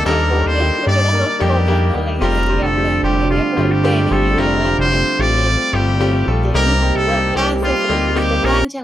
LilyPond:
<<
  \new Staff \with { instrumentName = "Muted trumpet" } { \time 4/4 \key f \mixolydian \tempo 4 = 111 bes'8. c''8. d''4 g'4 r8 | bes'8. a'8. g'8 f'8. g'8. a'8 | bes'8. c''8. d''4 g'4 r8 | bes'8. a'8. g'8 f'4 g'8 bes'8 | }
  \new Staff \with { instrumentName = "Grand piano" } { \time 4/4 \key f \mixolydian <g bes d' ees' a'>8 <g bes d' ees' g'>8 <g bes d' ees' g'>8 <g bes d' ees' g'>8 <g bes d' ees' bes'>8 <g bes d' ees' g'>8 <g bes d' ees' g'>8 <g bes d' ees' g'>8 | <g a c' f' g'>8 <g a c' f' g'>8 <g a c' f' g'>8 <g a c' f' g'>8 <g a c' f' g'>8 <g a c' f' g'>8 <g a c' f' g'>8 <g a c' f' g'>8 | <g a c' f' g'>8 <g a c' f' g'>8 <g a c' f' g'>8 <g a c' f' g'>8 <g a c' f' g'>8 <g a c' f' g'>8 <g a c' f' g'>8 <g a c' f' a'>8 | <g bes c' ees' g'>8 <g bes c' ees' g'>8 <g bes c' ees' g'>8 <g bes c' ees' g'>8 <g bes c' ees' g'>8 <g bes c' ees' g'>8 <g bes c' ees' g'>8 <g bes c' ees' g'>8 | }
  \new Staff \with { instrumentName = "Grand piano" } { \clef bass \time 4/4 \key f \mixolydian ees4. r2 r8 | r1 | r1 | c4. r2 r8 | }
  \new Staff \with { instrumentName = "French horn section" } { \time 4/4 \key f \mixolydian r1 | <d d'>1~ | <d d'>2 r8 <c c'>4 r8 | <g g'>1 | }
  \new Staff \with { instrumentName = "Analog synth bass" } { \clef bass \time 4/4 \key f \mixolydian ees,8. ees,8 r16 g,8. r16 f,4 ees,8 | f,,8. f,,8. f,,8. r16 g,,4 g,,8 | f,,8. f,,8 r16 a,,8. r16 g,,4 bes,,8 | c,8. c,8. c,8. r16 d,4 bes,,8 | }
>>